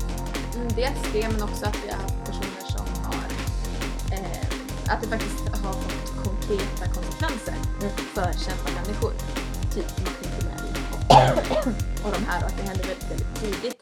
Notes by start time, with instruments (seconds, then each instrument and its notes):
Already playing: detuned saw bass F1, ambient pad C4 F4 A#4
0.00 closed hi-hat, ride
0.09 snare
0.18 detuned saw bass F1, closed hi-hat, ride
0.26 snare, closed hi-hat
0.35 snare, closed hi-hat, ride
0.44 cross-stick, ride
0.52 closed hi-hat, ride
0.70 detuned saw bass F1, kick, closed hi-hat, ride
0.87 cross-stick, closed hi-hat, ride
0.96 snare
1.04 detuned saw bass F1, snare, closed hi-hat, ride
1.22 snare, closed hi-hat, ride
1.30 kick, snare, ride
1.39 cross-stick, closed hi-hat, ride
1.48 cross-stick, snare
1.56 closed hi-hat, ride
1.65 kick, snare, closed hi-hat
1.74 snare, closed hi-hat, ride
1.82 cross-stick
1.91 detuned saw bass F1, snare, closed hi-hat, ride
2.00 snare
2.08 kick, closed hi-hat, ride
2.26 cross-stick, closed hi-hat, ride
2.34 ride
2.43 snare, closed hi-hat, ride
2.52 snare
2.60 closed hi-hat, ride
2.69 kick, closed hi-hat
2.78 detuned saw bass G#1, closed hi-hat, ride
2.86 snare, closed hi-hat
2.95 closed hi-hat, ride
3.04 closed hi-hat
3.12 snare, closed hi-hat, ride
3.21 cross-stick, ride
3.30 snare, closed hi-hat
3.39 snare, ride
3.47 detuned saw bass F1, ambient pad D#4 C5, kick, closed hi-hat, crash, ride
3.65 cross-stick, closed hi-hat, ride
3.73 snare
3.82 detuned saw bass F1, snare, closed hi-hat, ride
3.99 closed hi-hat, ride
4.08 kick
4.17 cross-stick, closed hi-hat, ride
4.25 cross-stick, snare
4.34 closed hi-hat, ride
4.43 kick, snare, closed hi-hat
4.51 snare, closed hi-hat, ride
4.60 cross-stick
4.69 detuned saw bass F1, snare, closed hi-hat, ride
4.77 snare
4.86 kick, closed hi-hat, ride
5.03 cross-stick, closed hi-hat, ride
5.12 ride
5.21 detuned saw bass F1, snare, closed hi-hat, ride
5.29 snare
5.38 closed hi-hat, ride
5.47 kick
5.55 closed hi-hat, ride
5.64 snare
5.73 detuned saw bass F1, closed hi-hat, ride
5.81 snare, closed hi-hat
5.90 snare, closed hi-hat, ride
5.99 cross-stick, ride
6.07 closed hi-hat, ride
6.25 detuned saw bass F1, kick, closed hi-hat, ride
6.42 cross-stick, closed hi-hat, ride
6.51 snare
6.59 detuned saw bass F1, snare, closed hi-hat, ride
6.77 closed hi-hat, ride
6.85 kick
6.94 cross-stick, closed hi-hat, ride
7.03 cross-stick, snare
7.11 closed hi-hat, ride
7.20 kick, snare, closed hi-hat
7.29 snare, closed hi-hat, ride
7.37 cross-stick
7.46 detuned saw bass F1, closed hi-hat, ride
7.55 snare
7.63 kick, closed hi-hat, ride
7.81 cross-stick, closed hi-hat, ride
7.89 ride
7.98 snare, closed hi-hat, ride
8.07 snare
8.15 detuned saw bass F1, closed hi-hat, ride
8.24 kick
8.33 closed hi-hat, ride
8.41 snare
8.50 snare, closed hi-hat, ride
8.59 closed hi-hat
8.67 detuned saw bass F1, snare, closed hi-hat, ride
8.76 cross-stick
8.85 closed hi-hat, ride
8.93 snare
9.02 detuned saw bass F1, ambient pad F5, kick, closed hi-hat, ride
9.19 cross-stick, closed hi-hat, ride
9.28 snare
9.37 detuned saw bass F1, snare, closed hi-hat, ride
9.54 closed hi-hat, ride
9.63 kick
9.71 cross-stick, closed hi-hat, ride
9.80 cross-stick, snare
9.89 closed hi-hat, ride
9.97 kick, snare, closed hi-hat
10.06 snare, closed hi-hat, ride
10.15 cross-stick
10.23 detuned saw bass F1, snare, closed hi-hat, ride
10.32 snare
10.41 kick, closed hi-hat, ride
10.58 cross-stick, closed hi-hat, ride
10.67 ride
10.76 detuned saw bass F1, snare, closed hi-hat, ride
10.84 snare
10.93 closed hi-hat, ride
11.02 kick
11.10 closed hi-hat, ride
11.19 snare
11.28 detuned saw bass F1, closed hi-hat, ride
11.36 snare, closed hi-hat
11.45 snare, closed hi-hat, ride
11.54 cross-stick, ride
11.62 closed hi-hat, ride
11.80 detuned saw bass F1, kick, closed hi-hat, ride
11.97 cross-stick, closed hi-hat, ride
12.06 snare
12.14 detuned saw bass F1, snare, closed hi-hat, ride
12.32 closed hi-hat, ride
12.40 kick
12.49 cross-stick, closed hi-hat, ride
12.58 cross-stick, snare
12.66 closed hi-hat, ride
12.75 kick, snare, closed hi-hat
12.84 snare, closed hi-hat, ride
12.92 cross-stick
13.01 detuned saw bass F1, closed hi-hat, ride
13.18 kick, closed hi-hat, ride
13.36 cross-stick, snare, closed hi-hat, ride
13.44 snare, ride
13.53 snare, closed hi-hat, ride
13.62 snare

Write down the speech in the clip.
Mm, dels det men också att vi har haft personer som har ehm, att det faktiskt har fått konkreta konsekvenser Mm. för kända människor. Typ Martin Timell och, eh, och de här och att det hände väldigt väldigt tidigt.